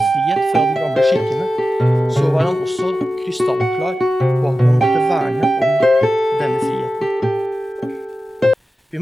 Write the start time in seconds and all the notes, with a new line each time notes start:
Already playing: A2 G5
0.36 G4
0.55 C#4 G5
0.76 E5
0.96 G4 C5
1.15 A4
1.19 A2
1.58 G4
1.80 B2
2.16 C#3
2.40 D3 F#4
2.78 F#4
3.01 D4
3.40 F#4
3.60 A2 F#5
4.00 F#4
4.20 C3
4.59 B2
4.81 A2 C#4 G4 G5
5.21 G4
5.43 C#4 G5
5.62 E5
5.80 G4 C5
6.01 A2 A4
6.40 G4
6.62 C#4
7.01 G4
7.22 A2 G4
7.82 C#4
8.42 A2 C5